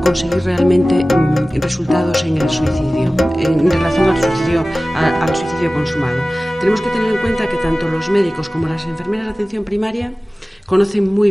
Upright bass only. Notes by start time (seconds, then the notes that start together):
Already playing: C#2
0.32 F#1
0.98 F#1
1.10 B1
1.50 B1
1.63 B1
1.89 F#2
2.41 B1
3.06 B1
3.19 E2
3.59 E2
3.71 E2
3.98 B1
4.49 E2
5.15 E2
5.27 E2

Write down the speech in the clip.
conseguir realmente mm, resultados en el suicidio, uh -huh. en relación al suicidio, a, al suicidio consumado. Tenemos que tener en cuenta que tanto los médicos como las enfermeras de atención primaria conocen muy